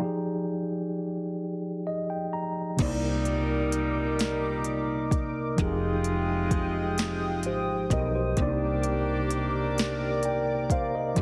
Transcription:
Already playing: D5 G5
0.00 F3 D#4 G4
0.04 G#4
1.87 D#5
2.10 G5
2.33 A#5
2.77 C2 A#2 C3 G3 A#3 D#4 A#4 D6, kick, closed hi-hat, crash
2.82 D5
3.25 closed hi-hat
3.72 closed hi-hat
4.19 snare, closed hi-hat
4.64 closed hi-hat
5.11 kick, closed hi-hat
5.56 F1 C3 F3 G#3 D#4 F4 G5 D#6, kick, closed hi-hat
5.60 G4 G#4
6.04 closed hi-hat
6.51 kick, closed hi-hat
6.98 snare, closed hi-hat
7.43 G#1 G4 C5, closed hi-hat
7.90 B1 A#4 D#5, kick, closed hi-hat
8.15 G4 C5
8.36 C2 C3 D#3 A#3 D4 G4 A#4 D5 D6, kick, closed hi-hat
8.40 D4 D5
8.47 D#4
8.83 closed hi-hat
9.31 closed hi-hat
9.78 snare, closed hi-hat
10.23 D5 G5, closed hi-hat
10.70 C5 F5, kick, closed hi-hat
10.95 A#4 D#5
11.15 F1 D#3 F3 G#3 C4 D#4 G#4 G5 D#6, kick, closed hi-hat

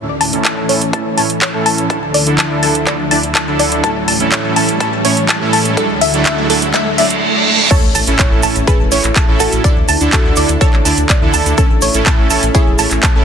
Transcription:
Already playing: A2 E3 C#4 A4, riser
0.21 A5, open hi-hat
0.33 A2 C#4 E4 A4, closed hi-hat
0.45 A5, kick, clap, closed hi-hat
0.69 A2 C#4 E4 A4 C#5, open hi-hat
0.81 closed hi-hat
0.93 A2 C#4 E4 A4 A5, kick, closed hi-hat
1.17 A2 C#4 E4 C#5 A5, open hi-hat
1.30 closed hi-hat
1.42 C#5, kick, clap, closed hi-hat
1.54 A2 C#4 E4 A4
1.66 A5, open hi-hat
1.78 closed hi-hat
1.90 D2 D3 D4 E4 A4 A5, kick, closed hi-hat
2.14 D5, open hi-hat
2.26 D3 D4 E4 A4, closed hi-hat
2.38 A5, kick, clap, closed hi-hat
2.63 D3 D4 E4 A4 A5, open hi-hat
2.75 closed hi-hat
2.87 D3 D4 E4 A4 D5, kick, clap, closed hi-hat
3.11 D3 D4 E4 D5 A5, open hi-hat
3.23 closed hi-hat
3.35 A5, kick, clap, closed hi-hat
3.47 D3 D4 E4 A4
3.59 D5, open hi-hat
3.72 closed hi-hat
3.84 A2 E3 C#4 E4 A4 A5, kick, closed hi-hat
4.08 A5, open hi-hat
4.20 A2 C#4 E4 A4, closed hi-hat
4.32 C#5, kick, clap, closed hi-hat
4.56 A2 C#4 E4 A4 A5, open hi-hat
4.69 closed hi-hat
4.80 A2 C#4 E4 A4 A5, kick, closed hi-hat
5.05 A2 C#4 E4 C#5, open hi-hat
5.17 closed hi-hat
5.29 A5, kick, clap, closed hi-hat
5.41 A2 C#4 E4 A4
5.53 A5, open hi-hat
5.65 closed hi-hat
5.77 D2 D3 F#3 A3 D4 E4 F#4 A4, kick, closed hi-hat
6.01 E5, open hi-hat
6.14 F#3 A3 D4 E4 A4, closed hi-hat
6.26 E5, kick, clap, closed hi-hat
6.50 F#3 A3 D4 E4 A4, open hi-hat
6.62 closed hi-hat
6.74 F#3 A3 D4 E4 A4 E5, kick, clap, closed hi-hat, reverse cymbal
6.98 F#3 A3 D4 E4 D5 E5, open hi-hat
7.10 closed hi-hat
7.71 A2 A3 C#4 E4 A4 C#5 A5, kick, closed hi-hat, crash, sub drop, shaker
7.83 A1
7.95 A1 A5, open hi-hat, shaker
8.06 A1 A2 C#4 E4 A4, closed hi-hat, shaker
8.19 C#5, kick, clap, closed hi-hat, shaker
8.32 A1
8.43 A1 A2 C#4 E4 A4 A5, open hi-hat, shaker
8.56 A1, closed hi-hat, shaker
8.67 A2 C#4 E4 G#4 A4 B4 A5, kick, closed hi-hat, shaker
8.80 E1
8.92 A1 A2 C#4 E4 C#5, open hi-hat, shaker
9.04 A1, clap, closed hi-hat, shaker
9.16 A5, kick, clap, closed hi-hat, shaker
9.28 A1 A2 C#4 E4 A4
9.40 A1 F#4 A4 A5, open hi-hat, shaker
9.52 A1, closed hi-hat, shaker
9.64 D3 D4 E4 A4 D5, kick, closed hi-hat, shaker
9.77 D2
9.89 D2 A5, open hi-hat, shaker
10.01 D2 D3 D4 E4 A4, closed hi-hat, shaker
10.13 F#4 A4 A5, kick, clap, closed hi-hat, shaker
10.25 D2
10.36 D2 D3 D4 E4 A4 D5, open hi-hat, shaker
10.49 D2, closed hi-hat, shaker
10.61 D3 D4 E4 A4 C#5 A5, kick, closed hi-hat, shaker
10.73 A1, clap
10.85 D2 D3 D4 E4 D5 A5, open hi-hat, shaker
10.97 D2, closed hi-hat, shaker
11.09 D5, kick, clap, closed hi-hat, shaker
11.22 D2 D3 D4 E4 A4
11.34 D2 A5, open hi-hat, shaker
11.46 D2, closed hi-hat, shaker
11.58 A2 A3 C#4 E4 A4 A5, kick, closed hi-hat, shaker
11.70 A1
11.82 A1 C#5, open hi-hat, shaker
11.94 A1 A2 C#4 E4 A4, closed hi-hat, shaker
12.06 A5, kick, clap, closed hi-hat, shaker
12.19 A1
12.30 A1 A2 C#4 E4 A4 A5, open hi-hat, shaker
12.43 A1, closed hi-hat, shaker
12.55 A2 C#4 E4 G#4 A4 C#5, kick, closed hi-hat, shaker
12.67 E1
12.79 A1 A2 C#4 E4 C#5 A5, open hi-hat, shaker
12.91 A1, clap, closed hi-hat, shaker
13.03 A5, kick, clap, closed hi-hat, shaker
13.15 A1 A2 C#4 E4 A4

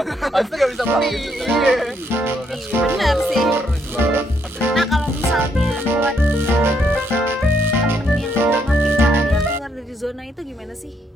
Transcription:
0.54 high conga, long guiro
0.85 D4 F4 A#4, high conga, short guiro
1.02 short guiro
1.17 high conga, long guiro
1.48 D4 F4 A#4, high conga, short guiro
1.64 short guiro
1.79 high conga, long guiro
2.10 C4 F4 A4, high conga, short guiro
2.26 short guiro
2.42 high conga, long guiro
2.73 C4 F4 A4, high conga, short guiro
2.89 short guiro
3.04 bombo low, high conga, long guiro
3.20 bombo rim
3.35 D4 F4 A#4, bombo rim, high conga, short guiro
3.52 short guiro
3.67 bombo low, high conga, long guiro
3.98 D4 F4 A4, bombo low, bombo rim, high conga, short guiro
4.14 short guiro
4.29 bombo low, high conga, long guiro
4.61 C4 F4 A4, bombo rim, high conga, short guiro
4.76 high conga, short guiro
4.92 bombo low, high conga, long guiro
5.08 low conga
5.23 C4 F4 A4, bombo low, bombo rim, low conga, short guiro
5.39 low conga, short guiro
5.54 A#1 C5, bombo low, high conga, long guiro
5.71 A#4
5.86 D4 F4 A#4, bombo rim, high conga, short guiro
6.01 A#4, short guiro
6.17 D2 D5, bombo low, high conga, long guiro
6.33 A#4
6.48 D2 D4 F4 A#4, bombo low, bombo rim, high conga, short guiro
6.64 C5, short guiro
6.80 F1 D5, bombo low, high conga, long guiro
6.95 C5, bombo rim
7.10 C4 F4 A4 C5, bombo rim, high conga, short guiro
7.27 short guiro
7.42 A1 D#5, bombo low, high conga, long guiro
7.73 A1 C4 F4 C5, bombo rim, high conga, short guiro
7.89 short guiro
8.05 A#1 D5, bombo low, high conga, long guiro
8.22 A#4
8.36 D4 F4 A#4, bombo rim, high conga, short guiro
8.52 C5, short guiro
8.67 D2 D5, bombo low, high conga, long guiro
8.98 D2 D4 F4 A#4, bombo low, bombo rim, high conga, short guiro
9.14 short guiro
9.30 F1 D#5, bombo low, high conga, long guiro
9.46 F5

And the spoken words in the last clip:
itu gak bisa beli Pakai. Iya Iya. Jual rice Iya, cooker benar sih. Jual oven Nah kalau misalnya buat eh, temen yang udah make cara dia keluar dari zona itu gimana sih?